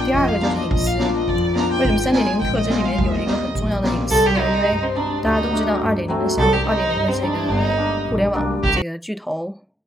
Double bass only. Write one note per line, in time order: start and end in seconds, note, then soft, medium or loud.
0.14 0.48 F2 medium
0.71 1.05 A#1 medium
1.28 1.62 F2 medium
1.85 2.19 G#1 medium
2.41 2.75 A#1 medium
2.98 3.32 D#2 medium
3.55 3.89 A#1 medium
4.11 4.28 C2 loud
4.68 4.85 G2 medium
5.24 5.41 D2 medium
5.81 5.98 G2 medium
6.37 6.54 C2 loud
6.93 7.10 G2 medium
7.49 7.67 G1 loud
8.06 8.31 A#1 medium
8.34 8.60 C2 medium
8.63 8.80 C2 loud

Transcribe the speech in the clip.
第二个就是隐私。为什么三点零特征里面有一个很重要的隐私呢？因为大家都知道，二点零的项目，二点零的这个互联网这个巨头，